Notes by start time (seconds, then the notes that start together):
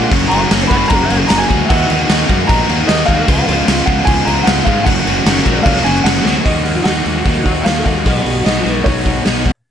Already playing: A#2 D3 G#3 D4 F4 F#5
0.11 F#1 F#2 C#3 F#3 A#3 C#4 F#4, kick, crash
0.28 F#1 F#2 C#3 A#5, crash
0.32 F#3 A#3 C#4 F#4
0.51 F#1 F#2 C#3 F#3 A#3 C#4 F#4, snare, crash
0.67 F#1 F#2 C#3 F#3 B5, kick, crash
0.72 A#3 C#4 F#4
0.88 F#1 F#2 C#3 F#3 A#3 A#5, kick, crash
0.92 C#4 F#4
1.09 F#1 F#2 C#3 F#3 A#3 C#4 F#4, crash
1.27 F#1 F#2 C#3 F#3 A#3 C#4 A#5, snare, crash
1.32 F#4
1.38 G#5
1.48 D2 F#2 C#3 F#3 A#3 C#4 F#4, kick, crash
1.69 D#2 D#3 A#3 D#4 F#4 F#5, kick, crash
1.89 D#2 D#3 A#3 D#4 F#4, crash
2.09 D#2 D#3 A#3 D#4 F#4, snare, crash
2.28 F#2 D#3 A#3 D#4 F#4, kick, crash
2.47 A#1 D#3 A#3 D#4 F#4 A#5, kick, crash
2.68 D#2 D#3 A#3 D#4 F#4, crash
2.87 D#2 D#3 A#3 D#4 F#4 D#5, snare, crash
3.06 D#2 D#3 A#3 D#4 F#4 F5, kick, crash
3.27 C#2 C#3 F3 G#3 B3 F4, kick, crash
3.47 C#2 C#3 F3 G#3 B3 F4, crash
3.67 C#2 C#3 F3 G#3 B3 F4, snare, crash
3.86 C#2 C#3 F3 G#3 B3 F4 F#5, kick, crash
4.05 C#2 C#3 F3 G#3 B3 F4 G#5, kick, crash
4.25 C#2 C#3 F3 G#3 B3 F4 A#5, crash
4.44 C#2 C#3 F3 G#3 B3 F4 F#5, snare, crash
4.64 G#2 C#3 F3 G#3 B3 F4 F5, kick, crash
4.84 F#1 F#2 C#3 F#3 A#3 C#4 F#4 F#5, kick, crash
5.05 F#1 F#2 C#3 F#3 A#3 C#4 F#4, crash
5.24 F#1 F#2 C#3 F#3 A#3 C#4 F#4, snare, crash
5.44 A#1 F#2 C#3 F#3 A#3 C#4 F#4, kick, crash
5.63 C#2 F#2 C#3 F#3 A#3 C#4 F#4 F5, kick, crash
5.77 snare
5.84 F#1 F#2 C#3 F#3 A#3 C#4 F#4 G#5, crash
6.04 F#1 F#2 C#3 F#3 A#3 C#4 F#4 F#5, snare, crash
6.23 D2 F#2 C#3 F#3 A#3 C#4 F#4, snare
6.43 D#2 D#3 A#3 D#4 F#4 D#5, kick, open hi-hat
6.64 A#3 D#4 F#4, open hi-hat
6.84 D#2 D#3 A#3 D#4 F#4 F#5, snare, open hi-hat
7.04 D#2 A#3 D#4 F#4, open hi-hat
7.25 D#2 D#3 A#3 D#4 F#4, kick, open hi-hat
7.44 D#2 A#3 D#4 F#4, kick, open hi-hat
7.64 D#2 D#3 A#3 D#4 F#4 F5, snare, open hi-hat
7.84 D#2 A#3 D#4 F#4, kick, open hi-hat
8.04 B1 B2 F#3 B3 D#4 F#4, kick, open hi-hat
8.24 B1 B3 D#4 F#4, open hi-hat
8.44 B1 B2 F#3 B3 D#4 F#4 D#5, snare, open hi-hat
8.64 B1 B3 D#4 F#4, open hi-hat
8.84 B1 F#3 B3 D#4 F#4 C#5, kick, open hi-hat
9.05 B3 D#4 F#4, kick, open hi-hat
9.25 B1 B2 F#3 B3 D#4 F#4, snare, open hi-hat
9.45 F1 B3 D#4 F#4, kick, open hi-hat